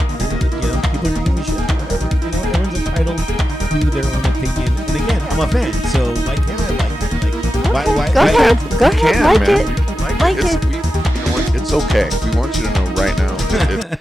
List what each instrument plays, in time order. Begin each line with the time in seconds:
Already playing: synth texture D#4 D#5
0.09 acid bass D3, supersaw synth A#3, open hi-hat
0.20 analog synth bass D#1, acid bass G3, supersaw synth G#4, open hi-hat
0.30 analog synth bass D#1, acid bass D#3, supersaw synth A#3, closed hi-hat
0.41 acid bass D#4, supersaw synth A#4, kick, closed hi-hat
0.52 supersaw synth A#3, acid bass E4, closed hi-hat
0.62 analog synth bass A#1, acid bass E3, supersaw synth A#3, open hi-hat
0.73 analog synth bass A#1, acid bass A#3, supersaw synth G4, closed hi-hat
0.84 acid bass E3, supersaw synth A#3, kick, clap, closed hi-hat
0.94 acid bass G3, supersaw synth A#3, closed hi-hat
1.05 analog synth bass D#1, acid bass D#4, open hi-hat
1.16 analog synth bass D#1, acid bass D#3, supersaw synth A#3, closed hi-hat
1.26 acid bass D#3, supersaw synth A#4, synth texture G5, kick, closed hi-hat
1.37 acid bass G3, supersaw synth D#4, closed hi-hat
1.47 analog synth bass D#1, acid bass E3, supersaw synth D#4, open hi-hat
1.58 analog synth bass D#1, acid bass A#3, supersaw synth G#4, closed hi-hat
1.69 acid bass D#3, supersaw synth D#4, kick, clap, closed hi-hat
1.79 acid bass D3, supersaw synth D#4, closed hi-hat
1.90 analog synth bass D#1, acid bass G3, supersaw synth A#4, open hi-hat
2.01 analog synth bass A#1, acid bass D#3, supersaw synth D#4, closed hi-hat
2.11 acid bass D#4, supersaw synth A#4, kick, closed hi-hat
2.22 supersaw synth D#4, acid bass E4, closed hi-hat
2.33 analog synth bass D#1, acid bass E3, supersaw synth D#4, open hi-hat
2.43 analog synth bass D#1, acid bass A#3, supersaw synth G#4, closed hi-hat
2.54 acid bass E3, supersaw synth D#4, kick, clap, closed hi-hat
2.64 acid bass G3, supersaw synth D#4, closed hi-hat
2.75 analog synth bass D#1, acid bass D#4, open hi-hat
2.86 analog synth bass D#1, acid bass D#3, supersaw synth D#4, closed hi-hat
2.96 acid bass D#3, supersaw synth A#4, kick, closed hi-hat
3.07 acid bass G3, supersaw synth D#4, closed hi-hat
3.18 analog synth bass D#1, acid bass E3, supersaw synth D#4, open hi-hat
3.28 analog synth bass D#1, acid bass A#3, supersaw synth G#4, closed hi-hat
3.39 acid bass D#3, supersaw synth D#4, kick, clap, closed hi-hat
3.50 acid bass D3, supersaw synth D#4, open hi-hat
3.60 analog synth bass D#1, acid bass G3, supersaw synth A#4, open hi-hat
3.71 analog synth bass D#1, acid bass D#3, supersaw synth D#4, closed hi-hat
3.81 acid bass D#4, supersaw synth A#4, kick, closed hi-hat
3.92 supersaw synth D#4, acid bass E4, closed hi-hat
4.03 analog synth bass A#1, acid bass D#3, supersaw synth D#4, open hi-hat
4.13 analog synth bass A#1, acid bass G3, supersaw synth D5, closed hi-hat
4.24 acid bass G3, supersaw synth D#4, kick, clap, closed hi-hat
4.35 supersaw synth D#4, acid bass D#4, closed hi-hat
4.45 analog synth bass D#1, acid bass D#3, open hi-hat
4.56 analog synth bass D#1, acid bass D3, supersaw synth D#4, closed hi-hat
4.67 acid bass D#3, supersaw synth A#4, synth texture D#5, kick, closed hi-hat
4.77 acid bass G3, supersaw synth D#4, closed hi-hat
4.88 analog synth bass D#1, acid bass E3, supersaw synth D#4, open hi-hat
4.99 analog synth bass D#1, acid bass A#3, supersaw synth G#4, closed hi-hat
5.09 acid bass D#3, supersaw synth D#4, kick, clap, closed hi-hat
5.20 acid bass D3, supersaw synth D#4, closed hi-hat
5.30 analog synth bass D#1, acid bass G3, supersaw synth A#4, open hi-hat
5.41 analog synth bass A#1, acid bass D#3, supersaw synth D#4, closed hi-hat
5.52 acid bass D#4, supersaw synth A#4, kick, closed hi-hat
5.62 supersaw synth D#4, acid bass E4, closed hi-hat
5.73 analog synth bass D#1, acid bass E3, supersaw synth D#4, open hi-hat
5.84 analog synth bass D#1, acid bass A#3, supersaw synth G#4, closed hi-hat
5.94 acid bass E3, supersaw synth D#4, kick, clap, closed hi-hat
6.05 acid bass G3, supersaw synth D#4, closed hi-hat
6.16 analog synth bass D#1, acid bass D#4, open hi-hat
6.26 analog synth bass D#1, acid bass D#3, supersaw synth D#4, closed hi-hat
6.37 acid bass D#3, supersaw synth G#4, kick, closed hi-hat
6.47 acid bass G3, supersaw synth A#3, closed hi-hat
6.58 analog synth bass D#1, acid bass E3, supersaw synth A#3, open hi-hat
6.69 analog synth bass D#1, acid bass A#3, supersaw synth G4, closed hi-hat
6.79 acid bass D#3, supersaw synth A#3, kick, clap, closed hi-hat
6.90 acid bass D3, supersaw synth A#3, open hi-hat
7.01 analog synth bass D#1, acid bass G3, supersaw synth G#4, open hi-hat
7.11 analog synth bass D#1, acid bass D#3, supersaw synth A#3, closed hi-hat
7.22 acid bass D#4, supersaw synth A#4, kick, closed hi-hat
7.33 supersaw synth A#3, acid bass E4, closed hi-hat
7.43 analog synth bass A#1, acid bass E3, supersaw synth A#3, open hi-hat
7.54 analog synth bass A#1, acid bass A#3, supersaw synth G4, closed hi-hat
7.64 acid bass E3, supersaw synth A#3, kick, clap, closed hi-hat
7.75 acid bass G3, supersaw synth A#3, closed hi-hat
7.86 analog synth bass D#1, acid bass D#4, open hi-hat
7.96 analog synth bass D#1, acid bass D#3, supersaw synth A#3, closed hi-hat
8.07 acid bass D#3, synth texture G#4, supersaw synth A#4, kick, closed hi-hat
8.18 acid bass G3, supersaw synth D#4, closed hi-hat
8.28 analog synth bass D#1, acid bass E3, supersaw synth D#4, open hi-hat
8.39 analog synth bass D#1, acid bass A#3, supersaw synth G#4, closed hi-hat
8.50 acid bass D#3, supersaw synth D#4, kick, clap, closed hi-hat
8.60 acid bass D3, supersaw synth D#4, closed hi-hat
8.71 analog synth bass D#1, acid bass G3, supersaw synth A#4, open hi-hat
8.81 analog synth bass A#1, acid bass D#3, supersaw synth D#4, closed hi-hat
8.92 acid bass D#4, supersaw synth A#4, kick, closed hi-hat
9.03 supersaw synth D#4, acid bass E4, closed hi-hat
9.13 analog synth bass D#1, acid bass E3, supersaw synth D#4, open hi-hat
9.24 analog synth bass D#1, acid bass A#3, supersaw synth G#4, closed hi-hat
9.35 acid bass E3, supersaw synth D#4, kick, clap, closed hi-hat
9.45 acid bass G3, supersaw synth D#4, closed hi-hat
9.56 analog synth bass D#1, acid bass D#4, open hi-hat
9.67 analog synth bass D#1, acid bass D#3, supersaw synth D#4, closed hi-hat
9.77 acid bass D#3, supersaw synth A#4, kick, closed hi-hat
9.88 acid bass G3, supersaw synth D#4, closed hi-hat
9.99 analog synth bass D#1, acid bass E3, supersaw synth D#4, open hi-hat
10.09 analog synth bass D#1, acid bass A#3, supersaw synth G#4, closed hi-hat
10.20 acid bass D#3, supersaw synth D#4, kick, clap, closed hi-hat
10.30 acid bass D3, supersaw synth D#4, open hi-hat
10.41 analog synth bass D#1, acid bass G3, supersaw synth A#4, open hi-hat
10.52 analog synth bass D#1, acid bass D#3, supersaw synth D#4, closed hi-hat
10.62 acid bass D#4, supersaw synth G#4, kick, closed hi-hat, reverse cymbal
10.73 supersaw synth D#4, acid bass E4, closed hi-hat
10.84 analog synth bass D#2, acid bass E3, supersaw synth D#4, open hi-hat
10.94 analog synth bass D#2, acid bass D#3, supersaw synth G4, closed hi-hat
11.05 acid bass D#3, supersaw synth D#4, kick, clap, closed hi-hat
11.16 acid bass A#3, supersaw synth D#4, snare, closed hi-hat
11.26 analog synth bass D#2, acid bass D3, snare, open hi-hat
11.37 analog synth bass D#1, acid bass D#4, supersaw synth D#4, snare, closed hi-hat
11.47 acid bass D#3, synth texture D#4 D#5, supersaw synth A#4, kick, closed hi-hat, shekere
11.58 acid bass G3, supersaw synth D#4, closed hi-hat
11.69 analog synth bass D#1, acid bass E3, supersaw synth D#4, open hi-hat, ride, shekere
11.79 analog synth bass D#1, acid bass A#3, supersaw synth G#4, closed hi-hat, shekere
11.90 acid bass D#3, supersaw synth D#4, kick, clap, closed hi-hat, shekere
12.01 acid bass D3, supersaw synth D#4, closed hi-hat
12.11 analog synth bass D#1, acid bass G3, supersaw synth A#4, open hi-hat, ride, shekere
12.21 analog synth bass A#1, acid bass D#3, supersaw synth D#4, closed hi-hat, shekere
12.33 acid bass D#4, supersaw synth A#4, kick, closed hi-hat, shekere
12.43 supersaw synth D#4, acid bass E4, closed hi-hat
12.54 analog synth bass D#1, acid bass E3, supersaw synth D#4, open hi-hat, ride, shekere
12.64 analog synth bass D#1, acid bass A#3, supersaw synth G#4, closed hi-hat, shekere
12.75 acid bass E3, supersaw synth D#4, kick, clap, closed hi-hat, shekere
12.86 acid bass G3, supersaw synth D#4, closed hi-hat
12.96 analog synth bass D#1, acid bass D#4, open hi-hat, ride, shekere
13.07 analog synth bass D#1, acid bass D#3, supersaw synth D#4, closed hi-hat, shekere
13.18 acid bass D#3, supersaw synth G#4, kick, closed hi-hat, shekere
13.28 acid bass G3, supersaw synth A#3, closed hi-hat
13.39 analog synth bass D#1, acid bass E3, supersaw synth A#3, open hi-hat, ride, shekere
13.50 analog synth bass D#1, acid bass A#3, supersaw synth G4, closed hi-hat, shekere
13.60 acid bass D#3, supersaw synth A#3, kick, clap, closed hi-hat, shekere
13.71 acid bass D3, supersaw synth A#3, open hi-hat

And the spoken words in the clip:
It- it- you know, people are gonna give me mm. shit, but whatever. You know, everyone's entitled to their own opinion. And again, Yeah. I'm a fan, so why can't I like it? Like, Okay, why? why go why- ahead. Go ahead. Can like man, it. you can like, Like it. It's, it. We, you know what? Yeah. It's okay. We want you to know right now that it,